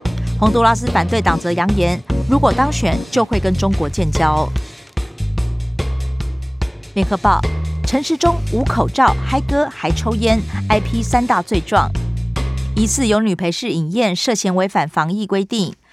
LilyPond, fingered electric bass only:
\new Staff \with { instrumentName = "Fingered electric bass" } { \clef bass \time 4/4 \key f \minor \tempo 4 = 73 bes,,4 f,8 r8 des,16 r16 c,16 bes,,16 bes,,8 r8 | f,,8. aes,,16 c,8 r8. aes,,16 bes,,8 c,4 | aes,,8. aes,,16 ees,8 r8 aes,,8 bes,,16 r16 c,8 r8 | ees,8. g,16 bes,,8 r8. g,,16 bes,,8 c,4 | }